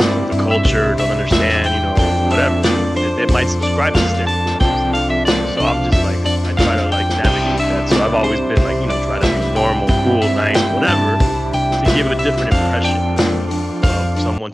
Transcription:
Already playing: picked electric bass G2, clean electric guitar C3 G3 C4 D4 E4, tonewheel organ G4 E5 C6 D6, electric slide guitar D5
0.00 steel-string acoustic guitar C3 G3 C4 D4 E4, snare
0.31 picked electric bass G2, steel-string acoustic guitar C4 D4 E4, open hi-hat
0.51 electric slide guitar E5
0.63 picked electric bass C2, steel-string acoustic guitar G3 C4 D4 E4, kick, open hi-hat
0.97 picked electric bass C2, steel-string acoustic guitar C4 D4 E4, electric slide guitar E5, open hi-hat
1.30 picked electric bass E2, steel-string acoustic guitar C3 G3 C4 D4 E4, electric slide guitar E5, kick, snare, open hi-hat
1.49 snare
1.64 electric slide guitar G5, open hi-hat
1.95 picked electric bass F2, steel-string acoustic guitar F3 C4 D4 A4, tonewheel organ F4 A4, electric slide guitar G5, kick, open hi-hat
2.30 steel-string acoustic guitar C4 D4 A4, electric slide guitar E5, open hi-hat
2.62 steel-string acoustic guitar F3 C4 D4 A4, electric slide guitar D5, snare, open hi-hat
2.95 steel-string acoustic guitar C4 D4 A4, electric slide guitar C5, open hi-hat
3.28 picked electric bass F2, steel-string acoustic guitar F3 C4 D4 A4, kick, open hi-hat
3.60 steel-string acoustic guitar C4 D4 A4, electric slide guitar D5, open hi-hat
3.94 picked electric bass F2, steel-string acoustic guitar F3 C4 D4 A4, electric slide guitar F5, kick, snare, open hi-hat
4.13 snare
4.27 electric slide guitar A5, open hi-hat
4.46 snare
4.60 picked electric bass C2, steel-string acoustic guitar F3 C4 D4 A4, electric slide guitar G5, kick, open hi-hat
4.93 steel-string acoustic guitar C4 D4 A4, electric slide guitar F5, open hi-hat
5.10 electric slide guitar E5
5.25 steel-string acoustic guitar F3 C4 D4 A4, electric slide guitar D5, snare, open hi-hat
5.57 picked electric bass C2, steel-string acoustic guitar D4 A4, electric slide guitar F5, open hi-hat
5.62 steel-string acoustic guitar C4
5.92 picked electric bass F2, steel-string acoustic guitar F3 C4 D4 A4, electric slide guitar E5, kick, open hi-hat
6.24 picked electric bass F2, steel-string acoustic guitar C4 D4 A4, electric slide guitar D5, open hi-hat
6.43 snare
6.57 picked electric bass F2, steel-string acoustic guitar F3 C4 D4 A4, electric slide guitar F5, kick, snare, open hi-hat
6.77 snare
6.92 electric slide guitar G5, open hi-hat
7.09 snare
7.23 picked electric bass C2, steel-string acoustic guitar C3 G3 C4 D4 E4, tonewheel organ G4 E5 D6, electric slide guitar G5, kick, crash
7.56 steel-string acoustic guitar C4 D4 E4, electric slide guitar E5, open hi-hat
7.88 steel-string acoustic guitar C3 G3 C4 D4 E4, electric slide guitar D5, snare, open hi-hat
8.21 steel-string acoustic guitar C4 D4 E4, electric slide guitar C5, open hi-hat
8.56 picked electric bass C2, steel-string acoustic guitar G3 C4 D4 E4, kick, open hi-hat
8.88 steel-string acoustic guitar C4 D4 E4, electric slide guitar D5, open hi-hat
9.21 picked electric bass C2, steel-string acoustic guitar C3 G3 C4 D4 E4, electric slide guitar E5, kick, snare, open hi-hat
9.41 snare
9.56 electric slide guitar G5, open hi-hat
9.87 picked electric bass G2, steel-string acoustic guitar C3 G3 C4 D4 E4, electric slide guitar G5, tonewheel organ B5, kick, open hi-hat
10.21 steel-string acoustic guitar C4 D4 E4, electric slide guitar E5, open hi-hat
10.54 steel-string acoustic guitar C3 G3 C4 D4 E4, electric slide guitar G5, snare, open hi-hat
10.86 picked electric bass G2, steel-string acoustic guitar C4 D4 E4, electric slide guitar A5, open hi-hat
11.19 picked electric bass C2, steel-string acoustic guitar G3 C4 D4 E4, kick, open hi-hat
11.51 picked electric bass C2, steel-string acoustic guitar C4 D4 E4, electric slide guitar G5, open hi-hat
11.71 snare
11.85 picked electric bass C2, steel-string acoustic guitar C3 G3 C4 D4 E4, electric slide guitar E5, kick, snare, open hi-hat
12.19 electric slide guitar E5, open hi-hat
12.37 snare
12.51 picked electric bass F2, steel-string acoustic guitar F3 C4 D4 A4, tonewheel organ A4 F5 C6, electric slide guitar F5, kick, open hi-hat
12.83 steel-string acoustic guitar C4 D4 A4, electric slide guitar G5, open hi-hat
13.16 steel-string acoustic guitar F3 C4 D4 A4, snare, open hi-hat
13.48 steel-string acoustic guitar C4 D4 A4, open hi-hat
13.82 picked electric bass F2, steel-string acoustic guitar F3 C4 D4 A4, electric slide guitar F5, kick, open hi-hat
14.15 steel-string acoustic guitar C4 D4 A4, open hi-hat

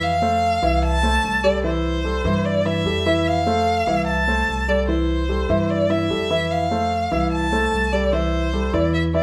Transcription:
Already playing: upright bass F2, grand piano E3 E4 E5
0.03 violin F5
0.22 grand piano A3 A4 C5
0.62 upright bass C2, grand piano E3 E4 E5
0.83 violin A5
1.03 grand piano A3 A4 C5
1.23 upright bass C2
1.44 grand piano G3 G4 A4, violin D5
1.64 grand piano E3 E4 E5, violin C5
2.04 grand piano G3 G4 A4
2.24 upright bass G2, grand piano E3 E4 E5
2.45 violin D5
2.65 grand piano E3 E4 E5, violin E5
2.85 upright bass F2, grand piano G3 G4 A4
3.06 grand piano E3 E4 E5
3.27 violin F5
3.46 grand piano A3 A4 C5
3.87 upright bass C2, grand piano E3 E4 E5
4.07 violin A5
4.28 grand piano A3 A4 C5
4.47 upright bass C2
4.68 grand piano G3 G4 A4, violin D5
4.88 grand piano E3 E4 E5, violin C5
5.29 grand piano G3 G4 A4
5.49 upright bass G2, grand piano E3 E4 E5
5.70 violin D5
5.90 grand piano E3 E4 E5, violin E5
6.10 upright bass F2, grand piano G3 G4 A4
6.30 grand piano E3 E4 E5
6.51 violin F5
6.71 grand piano A3 A4 C5
7.11 upright bass C2, grand piano E3 E4 E5
7.32 violin A5
7.52 grand piano A3 A4 C5
7.72 upright bass C2
7.93 grand piano G3 G4 A4, violin D5
8.12 grand piano E3 E4 E5, violin C5
8.53 grand piano G3 G4 A4
8.73 upright bass E2, grand piano E3 E4 E5, violin D5
8.94 violin E5
9.14 grand piano E3 E4 E5, violin D5

